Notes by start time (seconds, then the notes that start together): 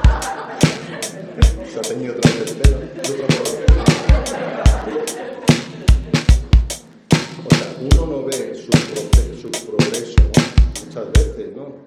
0.04 kick
0.22 closed hi-hat
0.61 snare, closed hi-hat
1.02 closed hi-hat
1.42 kick, closed hi-hat
1.84 closed hi-hat
2.23 snare, closed hi-hat
2.47 closed hi-hat
2.64 kick, closed hi-hat
3.04 closed hi-hat
3.29 snare
3.45 closed hi-hat
3.68 kick
3.86 snare, closed hi-hat
4.09 kick
4.26 closed hi-hat
4.66 kick, closed hi-hat
5.07 closed hi-hat
5.48 snare, closed hi-hat
5.88 kick, closed hi-hat
6.14 snare
6.29 kick, closed hi-hat
6.53 kick
6.70 closed hi-hat
7.11 snare, closed hi-hat
7.50 snare, closed hi-hat
7.91 kick, closed hi-hat
8.32 closed hi-hat
8.72 snare, closed hi-hat
8.96 closed hi-hat
9.13 kick, closed hi-hat
9.54 closed hi-hat
9.79 snare
9.94 closed hi-hat
10.18 kick
10.34 snare, closed hi-hat
10.58 kick
10.76 closed hi-hat
11.15 kick, closed hi-hat